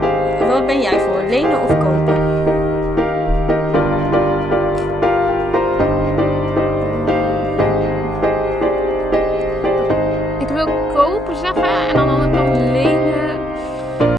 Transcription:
0.00 1.40 G#1 medium
0.00 1.40 G#2 medium
0.00 0.02 G4 medium
0.00 0.27 G4 medium
0.00 0.03 G#4 medium
0.00 0.27 G#4 medium
0.00 0.03 C5 medium
0.00 0.28 C5 medium
0.00 0.42 D#5 medium
0.00 0.28 F5 medium
0.41 0.74 G4 medium
0.41 0.74 G#4 medium
0.41 0.74 C5 medium
0.41 0.74 D#5 medium
0.92 1.25 G4 medium
0.92 1.25 G#4 medium
0.92 1.25 C5 medium
0.92 1.26 D#5 medium
1.43 1.60 G4 medium
1.43 1.60 G#4 medium
1.43 1.60 C5 medium
1.43 1.61 F5 medium
1.69 3.71 D#2 medium
1.69 3.71 D#3 medium
1.69 1.94 D#4 medium
1.69 1.94 G4 medium
1.69 1.94 A#4 medium
1.69 1.94 D#5 medium
2.08 2.32 D#4 medium
2.08 2.32 G4 medium
2.08 2.33 A#4 medium
2.08 2.33 D#5 medium
2.46 2.79 D#4 medium
2.46 2.79 G4 medium
2.46 2.79 A#4 medium
2.46 2.80 D#5 medium
2.97 3.30 D#4 medium
2.97 3.30 G4 medium
2.97 3.31 A#4 medium
2.97 3.31 F5 medium
3.48 3.65 D#4 medium
3.48 3.65 G4 medium
3.48 3.66 A#4 medium
3.48 3.66 D#5 medium
3.74 5.76 G1 medium
3.74 5.76 G2 medium
3.74 3.99 F4 medium
3.74 3.99 G4 medium
3.74 3.99 A#4 medium
3.74 3.99 D5 medium
4.12 4.37 F4 medium
4.12 4.37 G4 medium
4.12 4.38 A#4 medium
4.12 4.38 D5 medium
4.51 4.84 F4 medium
4.51 4.84 G4 medium
4.51 4.84 A#4 medium
4.51 4.84 D5 medium
5.02 5.35 F4 medium
5.02 5.35 G4 medium
5.02 5.36 A#4 medium
5.02 5.36 F5 medium
5.28 5.52 G5 medium
5.53 5.70 F4 medium
5.53 5.70 G4 medium
5.53 5.71 A#4 medium
5.53 5.71 C5 medium
5.53 5.78 A#5 medium
5.79 7.55 G1 medium
5.79 7.55 G2 medium
5.79 6.04 D#4 medium
5.79 6.04 G4 medium
5.79 6.04 C5 medium
5.79 6.05 D#5 medium
6.18 6.42 D#4 medium
6.18 6.43 G4 medium
6.18 6.43 C5 medium
6.18 6.43 D5 medium
6.56 6.89 D#4 medium
6.56 6.89 G4 medium
6.56 6.90 C5 medium
6.56 6.90 D#5 medium
7.07 7.40 D#4 medium
7.07 7.41 G4 medium
7.07 7.41 C5 medium
7.07 7.41 F5 loud
7.59 9.60 G#1 medium
7.59 9.60 G#2 medium
7.59 8.10 G4 medium
7.59 8.10 G#4 medium
7.59 8.11 C5 medium
7.59 8.11 D#5 medium
8.22 8.47 G4 medium
8.22 8.48 G#4 medium
8.22 8.48 C5 medium
8.22 8.48 D#5 medium
8.61 8.94 G4 medium
8.61 8.95 G#4 medium
8.61 8.95 C5 medium
8.61 8.95 D5 medium
9.12 9.46 G4 medium
9.12 9.46 G#4 medium
9.12 9.46 C5 medium
9.12 9.46 D#5 medium
9.64 9.81 G4 medium
9.64 9.81 G#4 medium
9.64 9.81 C5 medium
9.64 9.81 D5 medium
9.89 11.91 G#1 medium
9.89 11.91 G#2 medium
9.89 10.39 D#4 medium
9.89 10.39 G#4 medium
9.89 10.39 C5 medium
9.89 10.40 D#5 medium
10.66 11.24 D#4 medium
10.66 11.24 G#4 medium
10.66 11.24 C5 medium
10.66 11.25 D#5 medium
11.56 11.81 D#4 medium
11.56 11.81 G#4 medium
11.56 11.81 C5 medium
11.56 11.81 F5 medium
11.94 13.96 C2 medium
11.94 13.96 C3 medium
11.94 12.19 D#4 medium
11.94 12.20 G4 medium
11.94 12.20 C5 medium
11.94 12.20 D#5 medium
12.33 12.66 D#4 medium
12.33 12.66 G4 medium
12.33 12.66 C5 medium
12.33 12.67 F5 medium
12.84 13.50 D#4 medium
12.84 13.50 G4 medium
12.84 13.50 C5 medium
12.84 13.51 D#5 medium
14.00 14.17 A#1 medium
14.00 14.17 A#2 medium
14.00 14.17 D4 medium
14.00 14.17 F4 medium
14.00 14.17 A#4 medium
14.00 14.17 D5 medium

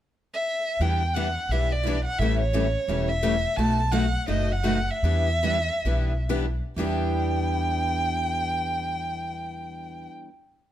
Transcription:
0.34 0.83 E5 medium
0.80 1.35 E2 medium
0.80 1.01 E3 medium
0.80 1.01 G3 medium
0.80 1.02 B3 medium
0.80 1.02 D4 medium
0.80 1.02 E4 medium
0.80 1.02 G4 medium
0.80 1.02 B4 medium
0.80 1.15 G5 medium
1.14 1.26 E3 medium
1.14 1.26 G3 medium
1.14 1.27 B3 medium
1.14 1.27 D4 medium
1.14 1.27 E4 medium
1.14 1.27 G4 medium
1.14 1.27 B4 medium
1.14 1.53 F#5 medium
1.49 2.05 B1 medium
1.49 1.71 E3 medium
1.49 1.71 G3 medium
1.49 1.72 B3 medium
1.49 1.72 D4 medium
1.49 1.72 E4 medium
1.49 1.72 G4 medium
1.49 1.72 B4 medium
1.49 1.73 E5 medium
1.72 2.04 D5 medium
1.83 1.95 E3 medium
1.83 1.95 G3 medium
1.83 1.97 B3 medium
1.83 1.95 D4 medium
1.83 1.96 E4 medium
1.83 1.96 B4 medium
1.88 1.97 G4 medium
2.05 2.20 F#5 medium
2.18 2.75 A1 medium
2.18 2.41 C#3 medium
2.18 2.40 E3 medium
2.18 2.40 G3 medium
2.18 2.41 A3 medium
2.18 2.40 C#4 medium
2.18 2.40 E4 medium
2.18 2.40 A4 medium
2.18 2.39 E5 medium
2.22 2.42 G4 medium
2.40 3.10 C#5 medium
2.53 2.65 C#3 medium
2.53 2.65 E3 medium
2.53 2.65 G3 medium
2.53 2.65 A3 medium
2.53 2.65 C#4 medium
2.53 2.66 E4 medium
2.53 2.65 G4 medium
2.53 2.66 A4 medium
2.88 3.44 E1 medium
2.88 3.10 C#3 medium
2.88 3.09 E3 medium
2.88 3.10 G3 medium
2.88 3.10 A3 medium
2.88 3.10 C#4 medium
2.88 3.10 E4 medium
2.88 3.10 G4 medium
2.88 3.10 A4 medium
3.09 3.58 E5 medium
3.23 3.34 C#3 medium
3.23 3.34 E3 medium
3.23 3.35 G3 medium
3.23 3.34 A3 medium
3.23 3.35 C#4 medium
3.23 3.35 E4 medium
3.23 3.35 G4 medium
3.23 3.35 A4 medium
3.56 4.14 B1 medium
3.56 3.79 B2 medium
3.56 3.79 F#3 medium
3.56 3.79 A3 medium
3.56 3.80 D#4 medium
3.56 3.80 F#4 medium
3.56 3.80 B4 medium
3.56 3.93 A5 medium
3.92 4.04 B2 medium
3.92 4.04 F#3 medium
3.92 4.04 A3 medium
3.92 4.04 D#4 medium
3.92 4.04 F#4 medium
3.92 4.04 B4 medium
3.92 4.28 F#5 medium
4.28 4.88 F#1 medium
4.28 4.50 B2 medium
4.28 4.51 F#3 medium
4.28 4.51 A3 medium
4.28 4.51 D#4 medium
4.28 4.51 F#4 medium
4.28 4.51 B4 medium
4.28 4.53 D#5 medium
4.52 4.91 F#5 medium
4.65 4.78 B2 medium
4.65 4.78 F#3 medium
4.65 4.78 A3 medium
4.65 4.78 D#4 medium
4.65 4.78 F#4 medium
4.65 4.78 B4 medium
4.90 6.30 E5 medium
5.03 5.68 E2 medium
5.03 5.27 E3 medium
5.03 5.27 G3 medium
5.03 5.28 B3 medium
5.03 5.28 D4 medium
5.03 5.28 E4 medium
5.03 5.28 G4 medium
5.03 5.28 B4 medium
5.43 5.56 E3 medium
5.43 5.56 G3 medium
5.43 5.57 B3 medium
5.43 5.56 D4 medium
5.43 5.57 E4 medium
5.43 5.57 G4 medium
5.43 5.57 B4 medium
5.85 6.59 B1 medium
5.85 6.12 E3 medium
5.85 6.12 G3 medium
5.85 6.12 B3 medium
5.85 6.12 D4 medium
5.85 6.12 E4 medium
5.85 6.12 G4 medium
5.85 6.12 B4 medium
6.29 6.44 E3 medium
6.29 6.44 G3 medium
6.29 6.45 B3 medium
6.29 6.45 D4 medium
6.29 6.45 E4 medium
6.29 6.45 G4 medium
6.29 6.45 B4 medium
6.76 10.06 E2 medium
6.76 10.26 E3 medium
6.76 10.28 G3 medium
6.76 10.29 B3 medium
6.76 10.28 D4 medium
6.76 10.29 E4 medium
6.76 10.30 G4 medium
6.76 10.09 G5 medium
6.81 10.31 B4 medium

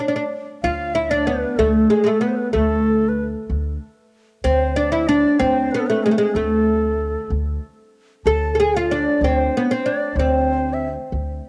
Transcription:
0.08 0.15 D4 medium
0.16 0.23 D4 medium
0.63 1.42 D2 medium
0.63 0.94 F4 medium
0.63 0.96 F5 medium
0.95 1.10 E4 medium
0.95 1.11 E5 medium
1.10 1.27 D4 medium
1.10 1.28 D5 medium
1.27 1.58 B3 medium
1.27 1.59 B4 medium
1.57 1.85 D2 medium
1.57 1.90 A3 medium
1.57 1.93 A4 medium
1.90 2.03 G#3 medium
1.90 2.08 G#4 medium
2.04 2.07 G#3 medium
2.04 2.20 A3 medium
2.04 2.24 A4 medium
2.21 2.53 B3 medium
2.21 2.29 B4 medium
2.28 2.38 C5 soft
2.36 2.52 B4 medium
2.53 3.33 D2 medium
2.53 3.21 A3 medium
2.53 3.10 A4 medium
3.09 3.25 B4 medium
3.50 3.76 D2 medium
4.44 5.23 D2 medium
4.44 4.76 C4 medium
4.44 4.78 C5 medium
4.76 4.92 D4 medium
4.76 4.93 D5 medium
4.92 5.08 E4 medium
4.92 5.09 E5 medium
5.08 5.39 D4 medium
5.08 5.41 D5 medium
5.39 5.67 D2 medium
5.39 5.73 C4 medium
5.39 5.73 C5 medium
5.71 5.89 B3 medium
5.71 5.81 B4 medium
5.80 5.88 A4 medium
5.87 6.05 A3 medium
5.87 6.05 B4 medium
6.04 6.11 G#3 medium
6.04 6.17 G#4 medium
6.11 6.18 A3 medium
6.17 6.36 G#3 medium
6.17 6.36 G#4 medium
6.34 7.14 D2 medium
6.34 7.27 A3 medium
6.34 7.30 A4 medium
7.30 7.57 D2 medium
8.26 9.05 D2 medium
8.26 8.54 A4 medium
8.26 8.54 A5 medium
8.54 8.59 A4 medium
8.54 8.60 A5 soft
8.59 8.76 G#4 medium
8.59 8.76 G#5 medium
8.75 8.92 F4 medium
8.75 8.89 F5 medium
8.90 9.24 D4 medium
8.90 9.24 D5 medium
9.21 9.48 D2 medium
9.21 9.56 C4 medium
9.21 9.69 C5 medium
9.57 9.72 B3 medium
9.70 9.87 C4 medium
9.70 9.88 C5 medium
9.86 10.19 D4 medium
9.86 10.18 D5 medium
10.16 10.95 D2 medium
10.16 10.86 C4 medium
10.16 10.75 C5 medium
10.73 10.89 E5 medium
11.12 11.39 D2 medium

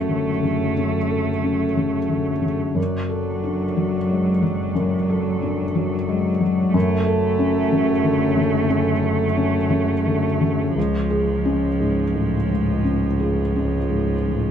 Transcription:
0.00 2.73 F#1 soft
0.00 0.71 F#2 soft
0.00 0.28 C#3 soft
0.00 2.73 A3 soft
0.00 2.74 A3 soft
0.00 0.77 C#4 soft
0.00 2.73 F#4 soft
0.00 1.11 A4 soft
0.00 2.73 C#5 soft
0.08 0.42 D3 soft
0.42 0.96 C#3 soft
0.77 1.30 C#4 soft
1.11 1.64 A4 soft
1.44 1.97 C#4 soft
1.76 2.30 C#3 soft
2.09 2.43 D3 soft
2.42 2.76 C#3 soft
2.75 6.71 F#1 soft
2.75 4.71 F#2 soft
2.75 6.70 F#3 soft
2.75 6.71 F#3 soft
2.75 6.70 F#4 soft
2.75 6.74 D5 soft
3.09 3.63 A4 soft
3.43 3.97 D4 soft
3.77 4.30 F#3 soft
4.10 4.43 G#3 soft
4.42 4.95 F#3 soft
4.75 6.70 F#2 soft
5.10 5.62 A4 soft
5.43 5.95 D4 soft
5.75 6.28 F#3 soft
6.09 6.42 G#3 soft
6.41 6.74 F#3 soft
6.74 10.77 F#1 medium
6.74 8.67 F#2 medium
6.74 10.72 A3 medium
6.74 10.72 F#4 medium
6.74 10.74 C#5 medium
7.06 7.59 A4 medium
7.39 7.92 C#4 medium
7.72 8.25 C#3 soft
8.04 8.38 D3 soft
8.37 8.90 C#3 soft
8.70 9.24 C#4 medium
9.03 9.57 A4 soft
9.37 9.92 C#4 soft
9.70 10.26 C#3 soft
10.06 10.41 D3 soft
10.41 10.76 C#3 soft
10.75 14.51 C#2 medium
10.75 12.81 C#2 soft
10.75 14.51 F3 soft
10.75 14.51 G#3 soft
10.75 14.51 F4 soft
10.75 14.51 C#5 soft
11.10 11.67 G#4 soft
11.45 12.01 C#4 soft
11.80 12.36 G#2 soft
12.14 12.50 A2 soft
12.49 13.06 G#2 soft
12.84 13.41 C#4 soft
13.20 13.77 G#4 soft
13.55 14.13 C#4 soft
13.90 14.48 G#2 soft
14.26 14.51 A2 soft

